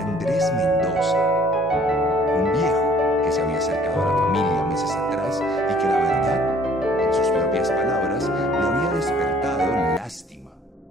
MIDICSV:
0, 0, Header, 1, 3, 480
1, 0, Start_track
1, 0, Tempo, 737101
1, 1108, Time_signature, 3, 2, 24, 8
1, 2065, Tempo, 775194
1, 3025, Tempo, 697674
1, 6635, End_track
2, 0, Start_track
2, 0, Title_t, "Flute"
2, 0, Program_c, 0, 73
2, 155, Note_on_c, 0, 73, 69
2, 643, Note_on_c, 0, 71, 72
2, 653, Note_off_c, 0, 73, 0
2, 1114, Note_off_c, 0, 71, 0
2, 1119, Note_on_c, 0, 69, 82
2, 2524, Note_off_c, 0, 69, 0
2, 2545, Note_on_c, 0, 71, 83
2, 2795, Note_on_c, 0, 69, 71
2, 2804, Note_off_c, 0, 71, 0
2, 3024, Note_on_c, 0, 71, 76
2, 3035, Note_off_c, 0, 69, 0
2, 3501, Note_on_c, 0, 67, 85
2, 3512, Note_off_c, 0, 71, 0
2, 4283, Note_off_c, 0, 67, 0
2, 4469, Note_on_c, 0, 69, 78
2, 4954, Note_on_c, 0, 67, 84
2, 4964, Note_off_c, 0, 69, 0
2, 5418, Note_off_c, 0, 67, 0
2, 5422, Note_on_c, 0, 65, 85
2, 5909, Note_on_c, 0, 68, 80
2, 5919, Note_off_c, 0, 65, 0
2, 6384, Note_on_c, 0, 70, 87
2, 6395, Note_off_c, 0, 68, 0
2, 6635, Note_off_c, 0, 70, 0
2, 6635, End_track
3, 0, Start_track
3, 0, Title_t, "Harp"
3, 0, Program_c, 1, 46
3, 0, Note_on_c, 1, 33, 62
3, 0, Note_on_c, 1, 64, 52
3, 0, Note_on_c, 1, 73, 31
3, 0, Note_on_c, 1, 76, 59
3, 0, Note_on_c, 1, 81, 91
3, 40, Note_on_c, 1, 68, 49
3, 155, Note_off_c, 1, 73, 0
3, 163, Note_on_c, 1, 73, 55
3, 267, Note_on_c, 1, 78, 79
3, 272, Note_off_c, 1, 68, 0
3, 280, Note_on_c, 1, 68, 49
3, 398, Note_off_c, 1, 64, 0
3, 406, Note_on_c, 1, 64, 48
3, 509, Note_off_c, 1, 76, 0
3, 515, Note_off_c, 1, 68, 0
3, 517, Note_on_c, 1, 76, 66
3, 523, Note_on_c, 1, 68, 51
3, 616, Note_off_c, 1, 78, 0
3, 624, Note_on_c, 1, 78, 88
3, 629, Note_off_c, 1, 73, 0
3, 637, Note_on_c, 1, 73, 50
3, 738, Note_off_c, 1, 76, 0
3, 746, Note_on_c, 1, 76, 80
3, 752, Note_off_c, 1, 68, 0
3, 760, Note_on_c, 1, 68, 51
3, 829, Note_off_c, 1, 78, 0
3, 880, Note_on_c, 1, 66, 43
3, 993, Note_off_c, 1, 68, 0
3, 995, Note_on_c, 1, 80, 87
3, 1001, Note_on_c, 1, 68, 50
3, 1078, Note_off_c, 1, 66, 0
3, 1107, Note_on_c, 1, 78, 98
3, 1119, Note_on_c, 1, 38, 66
3, 1130, Note_off_c, 1, 73, 0
3, 1131, Note_off_c, 1, 80, 0
3, 1133, Note_off_c, 1, 33, 0
3, 1134, Note_off_c, 1, 68, 0
3, 1222, Note_off_c, 1, 76, 0
3, 1229, Note_on_c, 1, 76, 85
3, 1240, Note_on_c, 1, 66, 53
3, 1368, Note_on_c, 1, 62, 49
3, 1478, Note_off_c, 1, 66, 0
3, 1481, Note_on_c, 1, 74, 86
3, 1486, Note_on_c, 1, 66, 52
3, 1589, Note_off_c, 1, 76, 0
3, 1597, Note_on_c, 1, 76, 95
3, 1608, Note_on_c, 1, 71, 58
3, 1701, Note_off_c, 1, 78, 0
3, 1709, Note_on_c, 1, 78, 82
3, 1714, Note_off_c, 1, 66, 0
3, 1721, Note_on_c, 1, 66, 52
3, 1834, Note_off_c, 1, 62, 0
3, 1842, Note_on_c, 1, 62, 51
3, 1936, Note_off_c, 1, 74, 0
3, 1944, Note_on_c, 1, 74, 82
3, 1950, Note_off_c, 1, 66, 0
3, 1958, Note_on_c, 1, 66, 52
3, 2065, Note_off_c, 1, 71, 0
3, 2073, Note_on_c, 1, 71, 53
3, 2174, Note_off_c, 1, 76, 0
3, 2180, Note_off_c, 1, 66, 0
3, 2181, Note_on_c, 1, 76, 89
3, 2187, Note_on_c, 1, 66, 49
3, 2283, Note_off_c, 1, 76, 0
3, 2291, Note_on_c, 1, 76, 81
3, 2296, Note_off_c, 1, 64, 0
3, 2303, Note_on_c, 1, 64, 45
3, 2396, Note_off_c, 1, 74, 0
3, 2403, Note_on_c, 1, 74, 91
3, 2410, Note_off_c, 1, 66, 0
3, 2418, Note_on_c, 1, 66, 53
3, 2422, Note_off_c, 1, 81, 0
3, 2508, Note_off_c, 1, 64, 0
3, 2537, Note_on_c, 1, 31, 63
3, 2547, Note_on_c, 1, 43, 67
3, 2561, Note_off_c, 1, 76, 0
3, 2569, Note_off_c, 1, 38, 0
3, 2670, Note_off_c, 1, 66, 0
3, 2678, Note_on_c, 1, 66, 54
3, 2795, Note_on_c, 1, 79, 96
3, 2797, Note_off_c, 1, 62, 0
3, 2805, Note_on_c, 1, 62, 55
3, 2914, Note_off_c, 1, 66, 0
3, 2922, Note_on_c, 1, 66, 52
3, 3027, Note_off_c, 1, 71, 0
3, 3035, Note_on_c, 1, 71, 61
3, 3144, Note_on_c, 1, 76, 89
3, 3149, Note_off_c, 1, 66, 0
3, 3158, Note_on_c, 1, 66, 52
3, 3265, Note_off_c, 1, 62, 0
3, 3273, Note_on_c, 1, 62, 55
3, 3372, Note_off_c, 1, 74, 0
3, 3380, Note_on_c, 1, 74, 75
3, 3381, Note_off_c, 1, 66, 0
3, 3389, Note_on_c, 1, 66, 54
3, 3489, Note_off_c, 1, 76, 0
3, 3497, Note_on_c, 1, 76, 97
3, 3503, Note_off_c, 1, 71, 0
3, 3511, Note_on_c, 1, 71, 57
3, 3603, Note_off_c, 1, 74, 0
3, 3611, Note_on_c, 1, 74, 89
3, 3618, Note_off_c, 1, 66, 0
3, 3627, Note_on_c, 1, 66, 56
3, 3702, Note_off_c, 1, 76, 0
3, 3740, Note_on_c, 1, 64, 47
3, 3848, Note_off_c, 1, 78, 0
3, 3856, Note_off_c, 1, 66, 0
3, 3856, Note_on_c, 1, 78, 90
3, 3865, Note_on_c, 1, 66, 56
3, 3944, Note_off_c, 1, 64, 0
3, 3968, Note_on_c, 1, 76, 106
3, 3979, Note_on_c, 1, 36, 73
3, 3998, Note_off_c, 1, 31, 0
3, 3998, Note_off_c, 1, 78, 0
3, 4003, Note_off_c, 1, 43, 0
3, 4003, Note_off_c, 1, 66, 0
3, 4004, Note_off_c, 1, 71, 0
3, 4081, Note_off_c, 1, 74, 0
3, 4090, Note_on_c, 1, 74, 94
3, 4106, Note_on_c, 1, 64, 58
3, 4232, Note_on_c, 1, 60, 57
3, 4345, Note_off_c, 1, 64, 0
3, 4345, Note_on_c, 1, 72, 91
3, 4353, Note_on_c, 1, 64, 62
3, 4458, Note_off_c, 1, 74, 0
3, 4466, Note_on_c, 1, 74, 107
3, 4478, Note_on_c, 1, 69, 68
3, 4576, Note_off_c, 1, 76, 0
3, 4584, Note_on_c, 1, 76, 93
3, 4590, Note_off_c, 1, 64, 0
3, 4598, Note_on_c, 1, 64, 53
3, 4703, Note_off_c, 1, 60, 0
3, 4711, Note_on_c, 1, 60, 64
3, 4819, Note_off_c, 1, 72, 0
3, 4828, Note_on_c, 1, 72, 90
3, 4830, Note_off_c, 1, 64, 0
3, 4838, Note_on_c, 1, 64, 54
3, 4943, Note_off_c, 1, 69, 0
3, 4951, Note_on_c, 1, 69, 64
3, 5056, Note_off_c, 1, 74, 0
3, 5062, Note_off_c, 1, 64, 0
3, 5065, Note_on_c, 1, 74, 85
3, 5070, Note_on_c, 1, 64, 57
3, 5183, Note_off_c, 1, 62, 0
3, 5191, Note_on_c, 1, 62, 51
3, 5299, Note_off_c, 1, 64, 0
3, 5307, Note_on_c, 1, 64, 59
3, 5391, Note_off_c, 1, 62, 0
3, 5419, Note_on_c, 1, 37, 76
3, 5438, Note_off_c, 1, 76, 0
3, 5441, Note_off_c, 1, 72, 0
3, 5442, Note_off_c, 1, 36, 0
3, 5442, Note_off_c, 1, 60, 0
3, 5442, Note_off_c, 1, 74, 0
3, 5443, Note_off_c, 1, 79, 0
3, 5444, Note_off_c, 1, 64, 0
3, 5444, Note_off_c, 1, 69, 0
3, 5545, Note_on_c, 1, 61, 60
3, 5646, Note_on_c, 1, 82, 104
3, 5660, Note_on_c, 1, 56, 58
3, 5773, Note_off_c, 1, 61, 0
3, 5781, Note_on_c, 1, 61, 61
3, 5903, Note_on_c, 1, 68, 71
3, 6015, Note_on_c, 1, 78, 96
3, 6018, Note_off_c, 1, 61, 0
3, 6026, Note_on_c, 1, 61, 59
3, 6141, Note_off_c, 1, 56, 0
3, 6149, Note_on_c, 1, 56, 59
3, 6253, Note_off_c, 1, 61, 0
3, 6254, Note_on_c, 1, 77, 73
3, 6262, Note_on_c, 1, 61, 63
3, 6366, Note_off_c, 1, 78, 0
3, 6375, Note_on_c, 1, 78, 98
3, 6378, Note_off_c, 1, 68, 0
3, 6386, Note_on_c, 1, 68, 64
3, 6488, Note_off_c, 1, 77, 0
3, 6497, Note_on_c, 1, 77, 86
3, 6500, Note_off_c, 1, 61, 0
3, 6509, Note_on_c, 1, 61, 64
3, 6585, Note_off_c, 1, 78, 0
3, 6635, Note_off_c, 1, 37, 0
3, 6635, Note_off_c, 1, 56, 0
3, 6635, Note_off_c, 1, 61, 0
3, 6635, Note_off_c, 1, 68, 0
3, 6635, Note_off_c, 1, 77, 0
3, 6635, Note_off_c, 1, 82, 0
3, 6635, End_track
0, 0, End_of_file